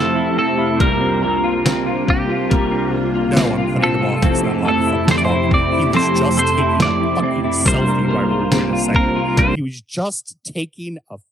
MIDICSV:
0, 0, Header, 1, 6, 480
1, 0, Start_track
1, 0, Key_signature, -1, "major"
1, 0, Tempo, 857143
1, 449, Time_signature, 4, 2, 24, 8
1, 5350, End_track
2, 0, Start_track
2, 0, Title_t, "Clean electric guitar"
2, 0, Program_c, 0, 27
2, 0, Note_on_c, 0, 69, 94
2, 210, Note_off_c, 0, 69, 0
2, 216, Note_on_c, 0, 69, 94
2, 436, Note_off_c, 0, 69, 0
2, 454, Note_on_c, 0, 70, 86
2, 1177, Note_on_c, 0, 67, 74
2, 1193, Note_off_c, 0, 70, 0
2, 1647, Note_off_c, 0, 67, 0
2, 1647, Note_on_c, 0, 65, 74
2, 1870, Note_off_c, 0, 65, 0
2, 2148, Note_on_c, 0, 69, 106
2, 2616, Note_off_c, 0, 69, 0
2, 2623, Note_on_c, 0, 69, 93
2, 2860, Note_off_c, 0, 69, 0
2, 2862, Note_on_c, 0, 72, 105
2, 2896, Note_off_c, 0, 72, 0
2, 2899, Note_on_c, 0, 74, 89
2, 2933, Note_off_c, 0, 74, 0
2, 2939, Note_on_c, 0, 72, 100
2, 3099, Note_off_c, 0, 72, 0
2, 3102, Note_on_c, 0, 74, 101
2, 3338, Note_off_c, 0, 74, 0
2, 3340, Note_on_c, 0, 72, 107
2, 3572, Note_off_c, 0, 72, 0
2, 3579, Note_on_c, 0, 72, 99
2, 3819, Note_off_c, 0, 72, 0
2, 3822, Note_on_c, 0, 74, 117
2, 4297, Note_off_c, 0, 74, 0
2, 4300, Note_on_c, 0, 72, 106
2, 5015, Note_off_c, 0, 72, 0
2, 5017, Note_on_c, 0, 70, 86
2, 5255, Note_off_c, 0, 70, 0
2, 5257, Note_on_c, 0, 72, 99
2, 5350, Note_off_c, 0, 72, 0
2, 5350, End_track
3, 0, Start_track
3, 0, Title_t, "Clean electric guitar"
3, 0, Program_c, 1, 27
3, 0, Note_on_c, 1, 60, 60
3, 0, Note_on_c, 1, 64, 59
3, 0, Note_on_c, 1, 69, 62
3, 76, Note_off_c, 1, 64, 0
3, 83, Note_on_c, 1, 64, 65
3, 201, Note_off_c, 1, 60, 0
3, 203, Note_on_c, 1, 60, 62
3, 316, Note_off_c, 1, 64, 0
3, 323, Note_on_c, 1, 64, 58
3, 444, Note_on_c, 1, 55, 86
3, 445, Note_off_c, 1, 69, 0
3, 447, Note_on_c, 1, 70, 72
3, 494, Note_off_c, 1, 64, 0
3, 560, Note_off_c, 1, 60, 0
3, 562, Note_on_c, 1, 60, 65
3, 678, Note_off_c, 1, 70, 0
3, 684, Note_on_c, 1, 70, 70
3, 804, Note_on_c, 1, 65, 59
3, 920, Note_off_c, 1, 60, 0
3, 922, Note_on_c, 1, 60, 71
3, 1041, Note_off_c, 1, 65, 0
3, 1043, Note_on_c, 1, 65, 61
3, 1160, Note_off_c, 1, 60, 0
3, 1162, Note_on_c, 1, 60, 72
3, 1281, Note_off_c, 1, 65, 0
3, 1283, Note_on_c, 1, 65, 64
3, 1393, Note_off_c, 1, 55, 0
3, 1396, Note_off_c, 1, 70, 0
3, 1400, Note_on_c, 1, 55, 83
3, 1403, Note_on_c, 1, 70, 70
3, 1518, Note_off_c, 1, 60, 0
3, 1520, Note_on_c, 1, 60, 63
3, 1646, Note_off_c, 1, 70, 0
3, 1762, Note_off_c, 1, 65, 0
3, 1764, Note_on_c, 1, 65, 59
3, 1881, Note_off_c, 1, 60, 0
3, 1883, Note_on_c, 1, 60, 61
3, 2001, Note_off_c, 1, 65, 0
3, 2004, Note_on_c, 1, 65, 69
3, 2120, Note_off_c, 1, 60, 0
3, 2122, Note_on_c, 1, 60, 61
3, 2240, Note_off_c, 1, 65, 0
3, 2242, Note_on_c, 1, 65, 58
3, 2362, Note_off_c, 1, 60, 0
3, 2364, Note_on_c, 1, 60, 88
3, 2368, Note_on_c, 1, 69, 70
3, 2412, Note_off_c, 1, 55, 0
3, 2484, Note_off_c, 1, 60, 0
3, 2487, Note_on_c, 1, 60, 65
3, 2597, Note_off_c, 1, 69, 0
3, 2604, Note_on_c, 1, 69, 71
3, 2726, Note_off_c, 1, 65, 0
3, 2728, Note_on_c, 1, 64, 65
3, 2846, Note_off_c, 1, 60, 0
3, 2848, Note_on_c, 1, 60, 70
3, 2959, Note_off_c, 1, 64, 0
3, 2966, Note_on_c, 1, 64, 67
3, 3081, Note_off_c, 1, 60, 0
3, 3083, Note_on_c, 1, 60, 65
3, 3198, Note_off_c, 1, 64, 0
3, 3205, Note_on_c, 1, 64, 65
3, 3321, Note_off_c, 1, 69, 0
3, 3322, Note_off_c, 1, 60, 0
3, 3324, Note_on_c, 1, 60, 93
3, 3327, Note_on_c, 1, 69, 78
3, 3443, Note_off_c, 1, 60, 0
3, 3446, Note_on_c, 1, 60, 60
3, 3560, Note_off_c, 1, 69, 0
3, 3566, Note_on_c, 1, 69, 65
3, 3677, Note_off_c, 1, 64, 0
3, 3684, Note_on_c, 1, 64, 67
3, 3804, Note_off_c, 1, 60, 0
3, 3806, Note_on_c, 1, 60, 66
3, 3918, Note_off_c, 1, 64, 0
3, 3925, Note_on_c, 1, 64, 67
3, 4046, Note_off_c, 1, 60, 0
3, 4048, Note_on_c, 1, 60, 62
3, 4160, Note_off_c, 1, 64, 0
3, 4167, Note_on_c, 1, 64, 64
3, 4286, Note_on_c, 1, 55, 83
3, 4287, Note_off_c, 1, 69, 0
3, 4289, Note_on_c, 1, 70, 76
3, 4336, Note_off_c, 1, 64, 0
3, 4402, Note_off_c, 1, 60, 0
3, 4405, Note_on_c, 1, 60, 61
3, 4520, Note_off_c, 1, 70, 0
3, 4527, Note_on_c, 1, 70, 69
3, 4648, Note_on_c, 1, 65, 61
3, 4765, Note_off_c, 1, 60, 0
3, 4768, Note_on_c, 1, 60, 71
3, 4884, Note_off_c, 1, 65, 0
3, 4886, Note_on_c, 1, 65, 65
3, 5001, Note_off_c, 1, 60, 0
3, 5003, Note_on_c, 1, 60, 68
3, 5125, Note_off_c, 1, 65, 0
3, 5127, Note_on_c, 1, 65, 69
3, 5239, Note_off_c, 1, 55, 0
3, 5242, Note_off_c, 1, 70, 0
3, 5246, Note_on_c, 1, 55, 89
3, 5249, Note_on_c, 1, 70, 74
3, 5350, Note_off_c, 1, 55, 0
3, 5350, Note_off_c, 1, 60, 0
3, 5350, Note_off_c, 1, 65, 0
3, 5350, Note_off_c, 1, 70, 0
3, 5350, End_track
4, 0, Start_track
4, 0, Title_t, "Analog synth pad"
4, 0, Program_c, 2, 89
4, 0, Note_on_c, 2, 41, 75
4, 0, Note_on_c, 2, 48, 75
4, 0, Note_on_c, 2, 57, 68
4, 0, Note_on_c, 2, 64, 79
4, 0, Note_on_c, 2, 67, 90
4, 428, Note_off_c, 2, 57, 0
4, 429, Note_off_c, 2, 41, 0
4, 429, Note_off_c, 2, 64, 0
4, 429, Note_off_c, 2, 67, 0
4, 444, Note_on_c, 2, 65, 87
4, 445, Note_on_c, 2, 58, 75
4, 446, Note_on_c, 2, 36, 86
4, 446, Note_on_c, 2, 62, 69
4, 2347, Note_off_c, 2, 58, 0
4, 2347, Note_off_c, 2, 65, 0
4, 2348, Note_off_c, 2, 36, 0
4, 2348, Note_off_c, 2, 62, 0
4, 2368, Note_on_c, 2, 57, 68
4, 2368, Note_on_c, 2, 64, 76
4, 2368, Note_on_c, 2, 67, 87
4, 2369, Note_on_c, 2, 41, 80
4, 4269, Note_off_c, 2, 41, 0
4, 4269, Note_off_c, 2, 57, 0
4, 4269, Note_off_c, 2, 64, 0
4, 4269, Note_off_c, 2, 67, 0
4, 4295, Note_on_c, 2, 36, 76
4, 4295, Note_on_c, 2, 58, 72
4, 4295, Note_on_c, 2, 62, 73
4, 4295, Note_on_c, 2, 65, 89
4, 5350, Note_off_c, 2, 36, 0
4, 5350, Note_off_c, 2, 48, 0
4, 5350, Note_off_c, 2, 58, 0
4, 5350, Note_off_c, 2, 62, 0
4, 5350, Note_off_c, 2, 65, 0
4, 5350, End_track
5, 0, Start_track
5, 0, Title_t, "Clean electric guitar"
5, 0, Program_c, 3, 27
5, 0, Note_on_c, 3, 53, 78
5, 0, Note_on_c, 3, 57, 80
5, 0, Note_on_c, 3, 60, 83
5, 0, Note_on_c, 3, 64, 90
5, 194, Note_off_c, 3, 64, 0
5, 201, Note_on_c, 3, 64, 54
5, 205, Note_off_c, 3, 53, 0
5, 208, Note_off_c, 3, 60, 0
5, 209, Note_off_c, 3, 57, 0
5, 214, Note_on_c, 3, 60, 50
5, 227, Note_on_c, 3, 57, 46
5, 443, Note_on_c, 3, 48, 81
5, 445, Note_off_c, 3, 64, 0
5, 448, Note_off_c, 3, 57, 0
5, 450, Note_on_c, 3, 55, 87
5, 451, Note_off_c, 3, 60, 0
5, 455, Note_on_c, 3, 58, 78
5, 462, Note_on_c, 3, 65, 91
5, 676, Note_off_c, 3, 65, 0
5, 683, Note_on_c, 3, 65, 55
5, 686, Note_off_c, 3, 48, 0
5, 689, Note_off_c, 3, 55, 0
5, 689, Note_off_c, 3, 58, 0
5, 695, Note_on_c, 3, 58, 53
5, 708, Note_on_c, 3, 55, 42
5, 924, Note_off_c, 3, 55, 0
5, 925, Note_on_c, 3, 48, 76
5, 926, Note_off_c, 3, 65, 0
5, 929, Note_off_c, 3, 58, 0
5, 931, Note_on_c, 3, 55, 79
5, 936, Note_on_c, 3, 58, 86
5, 940, Note_on_c, 3, 65, 88
5, 1157, Note_off_c, 3, 65, 0
5, 1164, Note_on_c, 3, 65, 53
5, 1167, Note_off_c, 3, 48, 0
5, 1169, Note_off_c, 3, 58, 0
5, 1170, Note_off_c, 3, 55, 0
5, 1176, Note_on_c, 3, 58, 57
5, 1188, Note_on_c, 3, 55, 47
5, 1404, Note_off_c, 3, 55, 0
5, 1404, Note_on_c, 3, 48, 63
5, 1406, Note_off_c, 3, 65, 0
5, 1411, Note_on_c, 3, 55, 68
5, 1412, Note_off_c, 3, 58, 0
5, 1420, Note_on_c, 3, 58, 67
5, 1426, Note_on_c, 3, 65, 73
5, 1637, Note_off_c, 3, 65, 0
5, 1643, Note_on_c, 3, 65, 55
5, 1646, Note_off_c, 3, 48, 0
5, 1649, Note_off_c, 3, 58, 0
5, 1650, Note_off_c, 3, 55, 0
5, 1656, Note_on_c, 3, 58, 51
5, 1667, Note_on_c, 3, 55, 48
5, 1882, Note_off_c, 3, 55, 0
5, 1883, Note_on_c, 3, 48, 96
5, 1886, Note_off_c, 3, 65, 0
5, 1887, Note_off_c, 3, 58, 0
5, 1889, Note_on_c, 3, 55, 92
5, 1894, Note_on_c, 3, 58, 86
5, 1898, Note_on_c, 3, 65, 98
5, 2113, Note_off_c, 3, 65, 0
5, 2120, Note_on_c, 3, 65, 64
5, 2125, Note_off_c, 3, 48, 0
5, 2127, Note_off_c, 3, 58, 0
5, 2129, Note_off_c, 3, 55, 0
5, 2133, Note_on_c, 3, 58, 54
5, 2145, Note_on_c, 3, 55, 47
5, 2364, Note_off_c, 3, 65, 0
5, 2365, Note_on_c, 3, 53, 81
5, 2368, Note_off_c, 3, 55, 0
5, 2371, Note_off_c, 3, 58, 0
5, 2371, Note_on_c, 3, 57, 87
5, 2376, Note_on_c, 3, 60, 90
5, 2382, Note_on_c, 3, 64, 91
5, 2597, Note_off_c, 3, 64, 0
5, 2604, Note_on_c, 3, 64, 48
5, 2606, Note_off_c, 3, 53, 0
5, 2609, Note_off_c, 3, 57, 0
5, 2610, Note_off_c, 3, 60, 0
5, 2616, Note_on_c, 3, 60, 51
5, 2627, Note_on_c, 3, 57, 49
5, 2840, Note_on_c, 3, 53, 88
5, 2841, Note_off_c, 3, 57, 0
5, 2846, Note_off_c, 3, 60, 0
5, 2846, Note_off_c, 3, 64, 0
5, 2848, Note_on_c, 3, 57, 87
5, 2853, Note_on_c, 3, 60, 89
5, 2858, Note_on_c, 3, 64, 88
5, 3076, Note_off_c, 3, 64, 0
5, 3083, Note_on_c, 3, 64, 52
5, 3084, Note_off_c, 3, 53, 0
5, 3088, Note_off_c, 3, 57, 0
5, 3091, Note_off_c, 3, 60, 0
5, 3097, Note_on_c, 3, 60, 53
5, 3107, Note_on_c, 3, 57, 45
5, 3324, Note_on_c, 3, 53, 60
5, 3325, Note_off_c, 3, 64, 0
5, 3328, Note_off_c, 3, 57, 0
5, 3333, Note_off_c, 3, 60, 0
5, 3335, Note_on_c, 3, 57, 65
5, 3342, Note_on_c, 3, 60, 63
5, 3349, Note_on_c, 3, 64, 67
5, 3559, Note_off_c, 3, 64, 0
5, 3566, Note_off_c, 3, 53, 0
5, 3566, Note_on_c, 3, 64, 55
5, 3571, Note_off_c, 3, 57, 0
5, 3573, Note_off_c, 3, 60, 0
5, 3580, Note_on_c, 3, 60, 51
5, 3589, Note_on_c, 3, 57, 49
5, 3802, Note_off_c, 3, 57, 0
5, 3803, Note_on_c, 3, 53, 88
5, 3807, Note_off_c, 3, 64, 0
5, 3808, Note_off_c, 3, 60, 0
5, 3809, Note_on_c, 3, 57, 86
5, 3815, Note_on_c, 3, 60, 82
5, 3819, Note_on_c, 3, 64, 87
5, 4038, Note_off_c, 3, 64, 0
5, 4045, Note_off_c, 3, 53, 0
5, 4045, Note_on_c, 3, 64, 57
5, 4049, Note_off_c, 3, 57, 0
5, 4052, Note_off_c, 3, 60, 0
5, 4058, Note_on_c, 3, 60, 49
5, 4068, Note_on_c, 3, 57, 45
5, 4286, Note_off_c, 3, 64, 0
5, 4287, Note_on_c, 3, 48, 81
5, 4291, Note_off_c, 3, 57, 0
5, 4293, Note_off_c, 3, 60, 0
5, 4293, Note_on_c, 3, 55, 85
5, 4299, Note_on_c, 3, 58, 85
5, 4303, Note_on_c, 3, 65, 89
5, 4516, Note_off_c, 3, 65, 0
5, 4523, Note_on_c, 3, 65, 59
5, 4528, Note_off_c, 3, 48, 0
5, 4530, Note_off_c, 3, 58, 0
5, 4531, Note_off_c, 3, 55, 0
5, 4537, Note_on_c, 3, 58, 50
5, 4548, Note_on_c, 3, 55, 42
5, 4765, Note_off_c, 3, 55, 0
5, 4766, Note_off_c, 3, 65, 0
5, 4767, Note_on_c, 3, 48, 77
5, 4772, Note_off_c, 3, 58, 0
5, 4772, Note_on_c, 3, 55, 76
5, 4779, Note_on_c, 3, 58, 89
5, 4783, Note_on_c, 3, 65, 99
5, 5001, Note_off_c, 3, 65, 0
5, 5008, Note_off_c, 3, 48, 0
5, 5008, Note_on_c, 3, 65, 55
5, 5010, Note_off_c, 3, 55, 0
5, 5011, Note_off_c, 3, 58, 0
5, 5018, Note_on_c, 3, 58, 52
5, 5029, Note_on_c, 3, 55, 43
5, 5246, Note_on_c, 3, 48, 60
5, 5248, Note_off_c, 3, 65, 0
5, 5249, Note_off_c, 3, 55, 0
5, 5253, Note_off_c, 3, 58, 0
5, 5256, Note_on_c, 3, 55, 60
5, 5262, Note_on_c, 3, 58, 69
5, 5269, Note_on_c, 3, 65, 66
5, 5350, Note_off_c, 3, 48, 0
5, 5350, Note_off_c, 3, 55, 0
5, 5350, Note_off_c, 3, 58, 0
5, 5350, Note_off_c, 3, 65, 0
5, 5350, End_track
6, 0, Start_track
6, 0, Title_t, "Drums"
6, 449, Note_on_c, 9, 42, 75
6, 450, Note_on_c, 9, 36, 99
6, 505, Note_off_c, 9, 42, 0
6, 506, Note_off_c, 9, 36, 0
6, 928, Note_on_c, 9, 38, 110
6, 929, Note_on_c, 9, 54, 71
6, 930, Note_on_c, 9, 42, 78
6, 984, Note_off_c, 9, 38, 0
6, 985, Note_off_c, 9, 54, 0
6, 986, Note_off_c, 9, 42, 0
6, 1168, Note_on_c, 9, 36, 94
6, 1224, Note_off_c, 9, 36, 0
6, 1407, Note_on_c, 9, 42, 71
6, 1409, Note_on_c, 9, 36, 94
6, 1463, Note_off_c, 9, 42, 0
6, 1465, Note_off_c, 9, 36, 0
6, 1886, Note_on_c, 9, 38, 116
6, 1887, Note_on_c, 9, 54, 65
6, 1888, Note_on_c, 9, 42, 74
6, 1942, Note_off_c, 9, 38, 0
6, 1943, Note_off_c, 9, 54, 0
6, 1944, Note_off_c, 9, 42, 0
6, 2366, Note_on_c, 9, 36, 112
6, 2366, Note_on_c, 9, 42, 71
6, 2422, Note_off_c, 9, 36, 0
6, 2422, Note_off_c, 9, 42, 0
6, 2845, Note_on_c, 9, 38, 117
6, 2846, Note_on_c, 9, 54, 65
6, 2847, Note_on_c, 9, 42, 81
6, 2901, Note_off_c, 9, 38, 0
6, 2902, Note_off_c, 9, 54, 0
6, 2903, Note_off_c, 9, 42, 0
6, 3086, Note_on_c, 9, 36, 96
6, 3142, Note_off_c, 9, 36, 0
6, 3323, Note_on_c, 9, 42, 62
6, 3379, Note_off_c, 9, 42, 0
6, 3808, Note_on_c, 9, 38, 113
6, 3809, Note_on_c, 9, 54, 62
6, 3810, Note_on_c, 9, 42, 76
6, 3864, Note_off_c, 9, 38, 0
6, 3865, Note_off_c, 9, 54, 0
6, 3866, Note_off_c, 9, 42, 0
6, 4289, Note_on_c, 9, 36, 104
6, 4289, Note_on_c, 9, 42, 73
6, 4345, Note_off_c, 9, 36, 0
6, 4345, Note_off_c, 9, 42, 0
6, 4769, Note_on_c, 9, 38, 121
6, 4770, Note_on_c, 9, 54, 68
6, 4771, Note_on_c, 9, 42, 83
6, 4825, Note_off_c, 9, 38, 0
6, 4826, Note_off_c, 9, 54, 0
6, 4827, Note_off_c, 9, 42, 0
6, 5009, Note_on_c, 9, 36, 97
6, 5065, Note_off_c, 9, 36, 0
6, 5249, Note_on_c, 9, 42, 67
6, 5251, Note_on_c, 9, 36, 93
6, 5305, Note_off_c, 9, 42, 0
6, 5307, Note_off_c, 9, 36, 0
6, 5350, End_track
0, 0, End_of_file